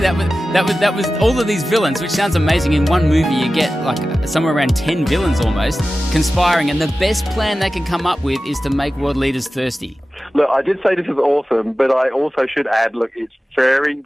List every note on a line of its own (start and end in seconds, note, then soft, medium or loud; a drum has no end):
0.00 0.35 E2 loud
0.00 2.48 E3 medium
0.00 2.50 E3 medium
0.00 0.20 F#3 medium
0.00 0.20 B3 medium
0.00 0.20 D#4 medium
0.00 0.31 D#4 medium
0.00 0.21 E4 medium
0.00 0.32 F#4 medium
0.00 0.21 G#4 loud
0.00 2.48 G#4 medium
0.00 2.48 D#5 medium
0.00 5.02 F#5 medium
0.30 0.43 F#3 medium
0.30 2.12 G#3 medium
0.30 0.43 B3 medium
0.30 0.44 D#4 medium
0.30 0.67 D#4 medium
0.30 0.44 E4 medium
0.30 1.03 F#4 medium
0.30 0.45 G#4 medium
0.30 0.68 A#5 loud
0.48 1.52 F#3 medium
0.48 1.52 B3 medium
0.48 1.53 D#4 medium
0.48 1.53 E4 medium
0.48 1.53 G#4 medium
0.67 3.24 D#4 medium
0.67 1.05 F#5 loud
0.67 snare loud
0.67 closed hi-hat medium
1.04 1.22 E4 medium
1.04 2.46 D#5 loud
1.04 closed hi-hat medium
1.22 2.57 F#4 medium
1.22 kick medium
1.40 closed hi-hat medium
1.76 closed hi-hat medium
1.95 cross-stick medium
2.14 2.57 G#3 medium
2.14 snare loud
2.32 2.46 F#2 loud
2.49 3.19 D#2 loud
2.49 2.86 D#3 medium
2.49 3.09 F#3 medium
2.49 3.09 A#3 medium
2.49 3.09 C#4 medium
2.49 5.04 D#4 medium
2.49 3.09 D#4 medium
2.49 5.04 A#4 medium
2.49 3.10 A#4 medium
2.49 5.04 C#5 medium
2.49 2.88 C#5 medium
2.49 kick loud
2.49 closed hi-hat medium
2.87 5.14 D#3 medium
2.87 3.21 D#5 medium
2.87 closed hi-hat medium
3.23 3.36 F#3 medium
3.23 3.36 A#3 medium
3.23 5.14 A#3 medium
3.23 3.37 C#4 medium
3.23 3.59 C#4 medium
3.23 3.37 D#4 medium
3.23 3.96 F#4 medium
3.23 3.37 G#4 medium
3.23 3.61 G#5 medium
3.41 4.45 F#3 medium
3.41 4.45 A#3 medium
3.41 4.45 C#4 medium
3.41 4.46 D#4 medium
3.41 4.46 A#4 medium
3.41 cross-stick medium
3.60 5.14 C#4 medium
3.60 4.66 F#5 medium
3.60 snare loud
3.60 closed hi-hat medium
3.97 5.14 F#4 medium
3.97 closed hi-hat medium
4.14 kick medium
4.33 closed hi-hat medium
4.69 kick medium
4.69 closed hi-hat medium
4.88 cross-stick medium
5.06 5.20 C2 loud
5.06 5.87 C3 medium
5.06 5.64 G3 loud
5.06 5.65 C4 medium
5.06 5.65 D4 medium
5.06 5.65 E4 medium
5.06 5.66 B4 loud
5.06 snare loud
5.25 5.39 D2 medium
5.42 5.70 A1 loud
5.42 kick medium
5.42 closed hi-hat medium
5.79 6.35 B1 loud
5.79 6.83 F#3 medium
5.79 6.83 B3 medium
5.79 6.83 C#4 medium
5.79 6.84 D#4 medium
5.79 6.84 A#4 medium
5.79 kick loud
5.79 closed hi-hat medium
5.79 downlifter medium
6.34 kick medium
6.53 7.28 G#5 medium
6.53 cross-stick loud
6.53 closed hi-hat medium
6.71 6.78 C#2 soft
6.89 7.44 C#2 medium
6.89 kick medium
6.89 closed hi-hat medium
7.25 8.29 F#3 medium
7.25 8.29 B3 medium
7.25 8.30 C#4 medium
7.25 8.30 D#4 medium
7.25 7.33 A4 medium
7.25 7.64 F#5 medium
7.25 closed hi-hat medium
7.34 8.33 A#4 medium
7.62 7.90 B1 medium
7.62 8.38 A#5 medium
7.62 kick medium
7.62 closed hi-hat medium
7.99 8.07 D#2 soft
7.99 cross-stick loud
8.17 8.31 D#2 medium
8.35 8.41 C#6 loud
8.35 closed hi-hat medium
8.54 8.68 A#1 medium
8.54 10.88 B5 medium
8.54 closed hi-hat soft
8.71 9.27 B1 loud
8.71 9.75 F#3 medium
8.71 9.76 A#3 medium
8.71 9.76 B3 medium
8.71 9.76 C#4 medium
8.71 9.76 D#4 medium
8.71 kick loud
8.71 closed hi-hat medium
9.46 cross-stick loud
9.46 closed hi-hat medium
9.64 9.71 C#2 soft
9.81 10.37 C#2 medium
9.81 kick medium
9.81 closed hi-hat medium
10.18 11.22 F#3 medium
10.18 11.22 B3 medium
10.18 11.22 C#4 medium
10.18 11.23 D#4 medium
10.18 11.23 F#4 medium
10.18 closed hi-hat medium
10.54 10.83 B1 medium
10.54 closed hi-hat medium